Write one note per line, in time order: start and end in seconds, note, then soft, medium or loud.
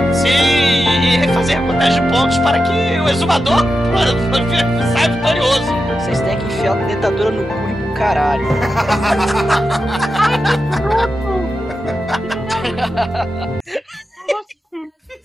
0.00 3.44 F1 medium
0.00 0.81 F2 medium
0.00 3.43 F2 medium
0.00 0.42 F3 medium
0.00 0.81 A#3 medium
0.00 0.85 A#3 medium
0.00 0.80 C#4 medium
0.00 0.85 C#4 medium
0.00 0.86 C#4 medium
0.00 0.86 E4 medium
0.00 0.87 F4 medium
0.00 0.87 G4 medium
0.00 0.86 A4 medium
0.00 0.41 A#4 loud
0.00 0.55 A#4 medium
0.00 0.86 C5 medium
0.00 0.83 C#5 medium
0.00 0.86 C#5 medium
0.00 0.87 E5 medium
0.00 0.43 F5 medium
0.00 0.44 F5 medium
0.00 0.86 F5 medium
0.39 0.85 F3 medium
0.39 0.81 A#4 medium
0.39 0.81 G5 medium
0.39 0.83 G5 medium
0.39 0.74 G5 medium
0.83 3.44 F2 medium
0.83 3.30 A3 medium
0.83 3.44 C4 medium
0.83 1.72 C4 medium
0.83 3.30 F4 medium
0.83 2.60 A4 medium
0.83 1.74 C5 medium
0.83 1.26 C5 medium
0.83 1.29 A5 medium
0.83 1.26 A5 loud
0.83 1.31 A5 medium
1.28 1.98 C3 medium
1.28 1.69 A#4 medium
1.28 1.72 G5 medium
1.28 1.69 G5 medium
1.28 1.73 G5 medium
1.70 2.59 A3 medium
1.70 2.42 A4 medium
1.70 2.18 D5 medium
1.70 3.20 F5 medium
1.70 3.43 F5 medium
1.70 3.19 F5 loud
2.16 2.87 C3 medium
2.16 2.63 C5 medium
2.60 3.46 A3 medium
2.60 3.47 A4 medium
2.60 3.30 C5 medium
2.60 3.46 C5 medium
3.04 3.48 C3 medium
3.47 6.08 A#1 medium
3.47 6.08 A#2 medium
3.47 4.31 A#3 medium
3.47 6.08 A#3 medium
3.47 5.22 D4 medium
3.47 4.32 F4 medium
3.47 3.90 F4 medium
3.47 4.37 A#4 medium
3.47 6.12 D5 medium
3.47 3.92 D5 medium
3.47 3.93 D5 medium
3.47 3.90 D5 medium
3.91 4.62 F2 medium
3.91 4.33 G4 medium
3.91 4.37 E5 medium
3.91 4.33 E5 medium
4.34 6.09 A#3 medium
4.34 6.09 F4 medium
4.34 4.80 A#4 medium
4.34 6.11 D5 medium
4.34 4.78 F5 medium
4.34 4.81 F5 medium
4.34 4.77 F5 medium
4.79 5.50 F2 medium
4.79 5.21 A#4 medium
4.79 5.24 G5 medium
4.79 5.25 G5 medium
4.79 5.21 G5 medium
5.23 6.10 D4 medium
5.23 5.64 C5 medium
5.23 5.66 D5 medium
5.23 5.67 A5 medium
5.23 5.64 A5 medium
5.23 5.67 A5 medium
5.66 6.12 F2 medium
5.66 5.88 D5 medium
5.66 5.91 A#5 medium
5.66 5.89 A#5 medium
5.66 5.87 A#5 medium
5.87 6.10 A#4 medium
5.87 6.10 G5 medium
5.87 6.12 G5 medium
6.10 8.83 C2 medium
6.10 7.46 C3 medium
6.10 8.84 C3 medium
6.10 7.02 A3 medium
6.10 7.01 A#3 medium
6.10 7.93 E4 medium
6.10 7.02 G4 medium
6.10 6.54 G4 medium
6.10 7.65 C5 medium
6.10 7.93 C5 medium
6.10 6.58 E5 medium
6.10 6.54 E5 medium
6.10 6.58 E5 medium
6.56 7.32 G2 soft
6.56 6.79 A4 medium
6.56 6.82 F5 medium
6.56 6.79 F5 medium
6.80 7.03 C5 medium
6.80 7.04 A5 medium
6.80 7.02 A5 medium
7.02 7.95 G3 soft
7.02 7.94 A#3 medium
7.02 7.94 G4 medium
7.02 7.78 G4 soft
7.02 7.47 A#4 soft
7.02 7.51 G5 medium
7.02 7.46 G5 medium
7.02 7.51 G5 medium
7.49 8.24 G2 soft
7.49 7.93 C5 medium
7.49 7.98 A5 medium
7.49 7.96 A5 medium
7.49 7.93 A5 medium
7.95 8.85 G3 medium
7.95 8.85 A#3 medium
7.95 8.85 G4 medium
7.95 8.86 G4 medium
7.95 8.91 A#4 medium
7.95 8.88 A#4 soft
7.95 8.70 C5 soft
7.95 8.41 E5 medium
7.95 8.43 A#5 medium
7.95 8.42 A#5 medium
7.95 8.40 A#5 medium
8.42 8.87 G2 soft
8.42 8.67 C6 medium
8.42 8.89 C6 medium
8.42 8.85 C6 medium
8.46 8.86 E5 medium
8.87 9.75 C#2 medium
8.87 9.76 C#2 medium
8.87 9.75 C#3 soft
8.87 9.74 A3 soft
8.87 9.75 A3 medium
8.87 9.74 G4 medium
8.87 9.10 G4 medium
8.87 9.75 A4 soft
8.87 9.81 A4 medium
8.87 9.09 E5 medium
8.87 9.10 E5 medium
8.87 9.09 E5 medium
9.09 9.33 G5 medium
9.09 9.34 G5 medium
9.09 9.32 G5 medium
9.14 9.33 A#4 soft
9.32 9.75 G4 soft
9.32 9.75 A4 soft
9.32 9.80 F5 medium
9.32 9.80 F5 soft
9.32 9.76 F5 medium
9.78 10.73 D2 soft
9.78 10.76 D2 soft
9.78 10.76 D3 soft
9.78 10.59 A3 soft
9.78 10.74 A3 soft
9.78 10.76 F4 soft
9.78 10.59 F4 soft
9.78 10.78 F4 medium
9.78 10.25 A4 soft
9.78 10.26 G5 medium
9.78 10.28 G5 medium
9.78 10.24 G5 medium
9.83 10.25 A#4 soft
10.25 10.72 F4 soft
10.25 10.72 A4 soft
10.25 10.76 A#4 soft
10.25 10.77 A5 medium
10.25 10.74 A5 medium
10.29 10.74 C5 soft
10.75 11.80 C2 soft
10.75 11.83 C2 soft
10.75 11.84 C3 soft
10.75 11.83 A#3 soft
10.75 11.82 A#3 soft
10.75 11.81 C4 soft
10.75 11.84 G4 soft
10.75 11.83 C5 soft
10.75 11.57 E5 medium
10.75 11.56 E5 medium
10.75 11.52 E5 medium
10.79 11.28 G4 soft
11.29 11.80 G4 soft
11.29 11.80 C5 soft
11.55 11.82 F5 soft
11.55 11.83 F5 soft
11.60 11.84 A4 soft
11.83 13.60 F1 soft
11.83 12.81 F2 soft
11.83 13.60 F2 soft
11.83 12.93 A3 soft
11.83 12.91 A3 soft
11.83 12.91 C4 soft
11.83 12.92 A4 soft
11.83 13.60 A4 soft
11.83 12.91 A4 soft
11.83 12.91 C5 soft
11.83 12.59 E5 medium
11.83 12.90 E5 medium
12.39 13.26 C3 soft
12.93 13.45 F2 soft
12.93 13.60 A3 soft
12.93 13.60 C4 soft
12.93 13.60 A4 soft
12.93 13.60 C5 soft
12.93 13.60 F5 soft
13.47 13.60 G2 soft
13.47 13.60 C3 soft